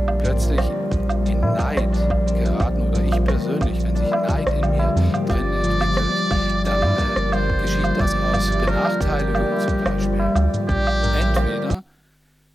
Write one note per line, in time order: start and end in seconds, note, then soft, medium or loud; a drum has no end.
0.00 0.67 A#1 medium
0.00 5.26 D3 medium
0.00 5.26 F3 medium
0.00 10.65 A#3 medium
0.00 0.23 C4 medium
0.00 1.92 D4 medium
0.00 11.74 F4 medium
0.00 5.26 A#4 medium
0.08 low woodblock medium
0.24 2.26 C4 medium
0.24 tabla ge medium
0.24 shaker medium
0.42 tabla tin soft
0.42 shaker soft
0.58 1.24 G3 medium
0.58 cross-stick medium
0.58 low woodblock medium
0.58 shaker soft
0.91 1.44 A#1 medium
0.91 2.93 F3 medium
0.91 kick loud
0.91 shaker medium
1.09 tabla tin soft
1.09 low woodblock medium
1.09 shaker soft
1.25 1.58 G3 medium
1.25 shaker soft
1.43 1.54 A#2 medium
1.43 tabla na medium
1.43 tabla ge medium
1.59 2.59 G3 medium
1.59 kick loud
1.59 low woodblock medium
1.59 shaker medium
1.76 2.52 A#1 medium
1.76 cross-stick medium
1.76 shaker soft
1.92 3.94 D4 medium
1.92 shaker soft
2.10 kick medium
2.10 low woodblock medium
2.26 5.26 C4 medium
2.26 shaker medium
2.44 tabla tin soft
2.44 shaker soft
2.60 3.37 A#1 loud
2.60 3.26 G3 medium
2.60 kick loud
2.60 low woodblock medium
2.60 shaker soft
2.93 4.34 F3 medium
2.93 tabla ge medium
2.93 shaker medium
3.11 tabla tin soft
3.11 low woodblock medium
3.11 shaker soft
3.27 3.60 G3 medium
3.27 cross-stick medium
3.27 shaker soft
3.44 tabla tin soft
3.61 4.04 A#1 medium
3.61 4.34 G3 medium
3.61 kick loud
3.61 low woodblock medium
3.61 shaker medium
3.79 tabla tin soft
3.79 shaker soft
3.95 6.64 D4 medium
3.95 shaker soft
4.12 tabla na medium
4.12 low woodblock medium
4.29 5.35 D3 medium
4.29 kick loud
4.29 shaker medium
4.46 4.89 A#1 medium
4.46 cross-stick medium
4.46 shaker soft
4.62 5.28 G3 medium
4.62 low woodblock medium
4.62 shaker soft
4.79 tabla na medium
4.96 5.09 F2 medium
4.96 5.35 F3 medium
4.96 shaker medium
5.14 7.49 G4 medium
5.14 tabla ge medium
5.14 low woodblock medium
5.14 shaker soft
5.29 6.07 G1 loud
5.29 11.74 D3 medium
5.29 10.65 G3 medium
5.29 5.96 G3 medium
5.29 10.65 G4 medium
5.29 6.61 D5 loud
5.29 kick loud
5.29 low woodblock medium
5.29 shaker soft
5.63 7.64 F3 medium
5.63 tabla ge medium
5.63 shaker medium
5.81 tabla tin soft
5.81 low woodblock medium
5.81 shaker soft
5.97 6.30 G3 medium
5.97 cross-stick medium
5.97 shaker soft
6.31 6.84 G1 medium
6.31 7.31 G3 medium
6.31 kick loud
6.31 low woodblock medium
6.31 shaker medium
6.49 tabla tin soft
6.49 shaker soft
6.65 8.66 D4 medium
6.65 7.35 D5 loud
6.65 shaker soft
6.82 6.94 G2 medium
6.82 tabla na medium
6.82 tabla ge medium
6.82 low woodblock medium
6.98 9.00 A#3 medium
6.98 kick medium
6.98 shaker medium
7.16 7.92 G1 loud
7.16 cross-stick medium
7.16 shaker soft
7.32 7.98 G3 medium
7.32 8.02 C5 loud
7.32 low woodblock medium
7.32 shaker soft
7.50 kick medium
7.65 9.66 F3 medium
7.65 shaker medium
7.84 tabla tin soft
7.84 low woodblock medium
7.84 shaker soft
7.99 8.76 G1 medium
7.99 8.32 G3 medium
7.99 8.70 D5 loud
7.99 kick loud
7.99 shaker soft
8.33 9.33 G3 medium
8.33 tabla ge medium
8.33 low woodblock medium
8.33 shaker medium
8.51 tabla tin soft
8.51 shaker soft
8.66 10.68 D4 medium
8.66 9.01 A#4 loud
8.66 cross-stick medium
8.66 shaker soft
8.85 low woodblock medium
9.00 9.44 G1 medium
9.00 11.02 A#3 medium
9.00 10.32 G4 medium
9.00 kick medium
9.00 shaker medium
9.19 shaker soft
9.34 10.00 G3 medium
9.34 low woodblock medium
9.34 shaker soft
9.52 tabla na medium
9.67 10.74 F3 medium
9.67 kick medium
9.67 shaker medium
9.85 10.28 G1 medium
9.85 cross-stick medium
9.85 low woodblock medium
9.85 shaker soft
10.01 10.34 G3 medium
10.01 shaker soft
10.19 tabla na medium
10.35 10.48 D2 loud
10.35 10.74 G3 medium
10.35 low woodblock medium
10.35 shaker medium
10.54 tabla ge medium
10.54 shaker soft
10.69 11.46 A#1 loud
10.69 11.74 F3 medium
10.69 11.74 A#3 medium
10.69 11.74 D4 loud
10.69 11.66 G4 loud
10.69 11.74 A#4 medium
10.69 kick loud
10.69 shaker soft
10.87 low woodblock medium
11.03 11.74 A#3 loud
11.03 tabla ge medium
11.03 shaker medium
11.20 tabla tin medium
11.20 shaker soft
11.36 11.74 G3 medium
11.36 cross-stick medium
11.36 low woodblock medium
11.36 shaker soft
11.70 11.74 A#1 medium
11.70 11.74 F3 medium
11.70 kick medium
11.70 shaker medium